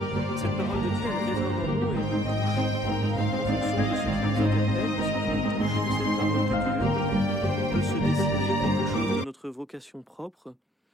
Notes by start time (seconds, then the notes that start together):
Already playing: A#4 D5 A#5 D6 F6
0.14 G1 G2 A#3 G4 C5
0.29 G2 A#3 G4
0.43 G1 G2 A#3 G4
0.58 G2 A#3 G4
0.73 G1 G2 A#3 G4 A#4 A#5
0.80 F#6
0.90 G2 A#3 G4
1.03 G1 G2 A#3 G4 D5 C6 C7
1.19 G2 A#3 G4
1.34 G1 G2 A#3 G4 C5
1.49 G2 A#3 G4
1.63 G1 G2 A#3 G4 A#4
1.81 G2 A#3 G4
1.93 G#1 G#2 C4 D#4 C5 G5
1.97 G#2
2.11 G#2 C4 D#4
2.24 G#1 G#2 C4 D#4 D#5
2.42 G#2 C4 D#4
2.54 G#1 G#2 C4 D#4 C5
2.71 G#2 C4 D#4
2.84 G#1 G#2 C4 D#4 A#4
3.01 G#2 C4 D#4
3.16 G#1 G#2 C4 D#4 C5 F5
3.32 G#2 C4 D#4
3.46 G#1 G#2 C4 D#4 D5
3.61 G#2 C4 D#4
3.77 G#1 G#2 C4 D#4 D#5 G#6
3.92 G#2 C4 D#4
4.07 G#1 G#2 C4 D#4 D5
4.21 G#2 C4 D#4
4.35 G#1 G#2 C4 D#4 C5
4.40 D#5
4.51 G#2 C4 D#4
4.68 G#1 G#2 C4 D#4
4.82 G#2 C4 D#4
4.98 G#1 G#2 C4 D#4 A#4
5.13 G#2 C4 D#4
5.28 G#1 G#2 C4 D#4
5.43 G#2 C4 D#4
5.59 G#1 G#2 C4 D#4 G#4 C6
5.74 G#2 C4 D#4
5.89 G#1 G#2 C4 D#4
6.04 G#2 C4 D#4
6.20 G#1 G#2 C4 D#4 C5
6.34 G#2 C4 D#4
6.50 G#1 G#2 C4 D#4 F5 F6
6.64 G#2 C4 D#4
6.80 G1 G2 A#3 G4 A#4 G5
6.95 G2 A#3 G4
7.11 G1 G2 A#3 G4 D5
7.25 G2 A#3 G4
7.41 G1 G2 A#3 G4 C5
7.57 G2 A#3 G4
7.72 G1 G2 A#3 G4 A#4
7.86 G2 A#3 G4
8.01 G1 G2 A#3 G4 D5 A#5
8.17 G2 A#3 G4
8.31 G1 G2 A#3 G4
8.46 G2 A#3 G4
8.61 G1 G2 A#3 G4 C5
8.76 G2 A#3 G4
8.92 G1 G2 A#3 G4 A#4 D6
9.07 G2 A#3 G4